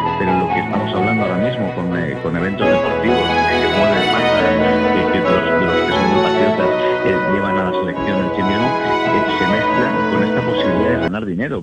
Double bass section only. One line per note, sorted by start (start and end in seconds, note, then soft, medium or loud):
0.00 0.42 E1 medium
0.50 1.11 A1 medium
1.19 1.82 B1 medium
1.90 2.53 B1 soft
2.61 5.22 E1 medium
5.26 5.90 E1 medium
5.92 6.58 A1 medium
6.58 7.72 B1 medium
7.95 8.03 E1 medium
8.18 8.26 E1 soft
8.40 8.48 E1 soft
8.62 8.70 E1 medium
8.85 8.93 E1 soft
9.06 9.14 E1 medium
9.27 9.35 E1 medium
9.50 9.58 E1 medium
9.71 9.79 E1 soft
9.93 10.01 E1 medium
10.14 10.22 E1 medium
10.37 10.45 E1 medium
10.58 11.08 E1 medium